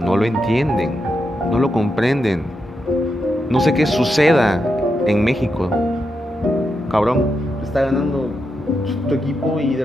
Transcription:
0.00 A#2 A#4 F5
0.34 D5 A#5
0.69 F3 C5 G#5
0.73 A#3 C4
1.05 A#4 G5
1.41 F3 A#3 C4 A#4 F5
2.86 F2 F4 C5
3.21 D#4 C5
3.56 F3 G#3 C4 C5 G#5
3.83 F5
3.91 G4 D#5
4.27 F3 G#3 C4 G#4 F5
4.64 G4 D#5
4.82 F4 D5
4.99 F4 C5
5.71 D#2 A#4 F5
6.42 F3 G3 D#4 G4 D#5
7.14 D2 F#4 D5
7.91 F#3 C4 D4
8.67 G2 D4 B4
8.87 B3
9.05 D3 D5
9.26 B3
9.43 D3 E5
9.62 B3

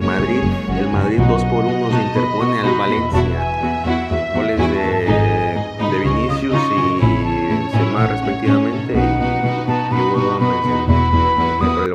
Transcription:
Already playing: G#3 A#3 C#4 A#4 C#5
0.20 F#1 F#2 G#3 C#4 G#4
0.44 F#1 F#2 G#3 C#4
0.68 F#1 F#2 G#3 C#4 F#4 F#5
0.85 G#5
0.93 F#1 F#2 G#3 C#4
1.00 B2 G#5
1.05 D#4
1.09 F#4
1.14 F#4 B4 D#5
1.18 B1 B2 D#4 F#5
1.67 B2 F#4
1.91 B2 D#4 F#4 A5
2.15 B2 F#4 B4 B5
2.40 B2 F#4 C#6
2.64 B2 D#4 F#4 B5
2.88 B2 F#4 B4
2.95 E2
3.00 E4
3.04 F#4
3.09 B4
3.13 E1 E2 E4 F#4 E5 A5
3.38 G#5
3.61 E2 F#4
3.85 E2 E4 F#4 F#5
4.10 E2 F#4 B4 E5
4.35 E2 F#4
4.58 E2 E4 F#4 G#5
4.76 A5
4.82 E2 F#4 B4
4.89 G#2 A5
4.94 D#4
4.98 G#4
5.02 B4
5.07 G#1 G#2 D#4 D#5 G#5
5.56 G#2 D#4 G#4
5.80 G#2 D#4 B5
5.87 C#3
5.91 D#4
5.96 F4
6.00 F4 C#5
6.05 C#2 C#3 G#4 C#6
6.28 C#3 F4 D#6
6.52 C#3 D#4 F4 C#6
6.77 C#3 F4 G#4
6.83 A2
6.88 C#4
6.92 E4
6.97 C#5
7.01 A1 A2 C#4 E4 C#5 B5
7.24 A5
7.50 A2 E4
7.73 A2 C#4 E4 G#5
7.81 A2
7.85 C#4
7.90 F#4
7.94 C#5 F#5
7.98 A1 A2 C#4 A4
8.22 A2 C#4 F#4
8.46 A2 C#4
8.71 A2 C#4 A4
8.77 B2
8.82 D#4
8.86 F#4
8.91 B1 B2 D#4 B4
8.96 F#4 F#5
9.19 B2 D#4 F#4 B4
9.42 B2 D#4 F#4 B4
9.67 B2 D#4 F#4 B4 A5
9.91 B2 D#4 F#4 B4 B5
10.15 B2 D#4 F#4 B4 C#6
10.40 B2 D#4 F#4 B4 B5
10.63 B2 D#4 F#4 B4
10.71 E2
10.76 E4
10.80 F#4
10.84 B4 B5
10.89 E1 E2 E4 F#4
11.12 E2 E4 F#4 B4
11.37 E2 E4 F#4 B4
11.61 E2 E4 F#4 B4 D#6

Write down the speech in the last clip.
Madrid, el Madrid 2 por 1 se interpone al Valencia. Goles de, de Vinicius y Benzema respectivamente y, Hugo Gómez en, eh, por el